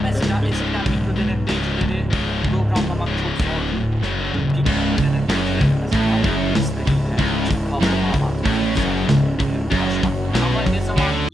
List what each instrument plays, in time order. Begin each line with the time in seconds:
Already playing: picked electric bass C#1, distorted electric guitar C#2 G#2
0.20 picked electric bass C#1, distorted electric guitar C#2 G#2, snare, open hi-hat
0.52 distorted electric guitar C#2 G#2 C#3
0.84 picked electric bass B1, distorted electric guitar C#2 G#2, kick, open hi-hat
1.16 distorted electric guitar C#2 G#2
1.47 picked electric bass C#1, distorted electric guitar C#2 G#2 C#3, snare, open hi-hat
1.78 picked electric bass C#1, distorted electric guitar C#2 G#2, kick
2.10 picked electric bass C#1, distorted electric guitar C#2 G#2 C#3, kick, open hi-hat
2.43 picked electric bass C#1, distorted electric guitar C#2 G#2, kick
2.74 picked electric bass C#1, distorted electric guitar C#2 G#2, snare, open hi-hat
3.06 distorted electric guitar C#2 G#2 C#3
3.39 picked electric bass D1, distorted electric guitar D2 A2 D3, kick, open hi-hat
3.71 distorted electric guitar D2 A2
4.02 picked electric bass F#1, distorted electric guitar F#2 C#3 F#3, snare
4.34 picked electric bass D1, distorted electric guitar F#2 C#3, mid tom
4.50 floor tom
4.66 picked electric bass C#1, distorted electric guitar C#2, string section G#3 C#4 E4, kick, crash
4.97 picked electric bass C#1, distorted electric guitar C#2, kick, open hi-hat
5.27 picked electric bass F#1, distorted electric guitar F#2, snare, open hi-hat
5.61 picked electric bass C#1, distorted electric guitar C#2, kick, open hi-hat
5.93 picked electric bass A1, distorted electric guitar A2, kick, open hi-hat
6.24 picked electric bass F#1, distorted electric guitar F#2, kick, open hi-hat
6.55 picked electric bass C#1, distorted electric guitar C#2, snare, open hi-hat
6.87 picked electric bass C#1, distorted electric guitar C#2, kick, open hi-hat
7.18 picked electric bass C#1, distorted electric guitar C#2, kick, open hi-hat
7.49 picked electric bass C#1, distorted electric guitar C#2, kick, open hi-hat
7.81 picked electric bass F#1, distorted electric guitar F#2, snare, open hi-hat
8.13 picked electric bass C#1, distorted electric guitar C#2, kick, open hi-hat
8.45 picked electric bass A1, distorted electric guitar A2, kick, open hi-hat
8.76 picked electric bass F#1, distorted electric guitar F#2, kick, open hi-hat
9.07 picked electric bass C#1, distorted electric guitar C#2, snare, open hi-hat
9.39 picked electric bass C#1, distorted electric guitar C#2, kick, open hi-hat
9.70 picked electric bass F#1, distorted electric guitar F#2, string section F#3 F#4, kick, open hi-hat
10.03 picked electric bass F#1, distorted electric guitar F#2, kick, open hi-hat
10.34 picked electric bass B1, distorted electric guitar B2, snare, open hi-hat
10.66 picked electric bass F#1, distorted electric guitar F#2, kick, open hi-hat
10.97 picked electric bass D2, distorted electric guitar D3, kick, open hi-hat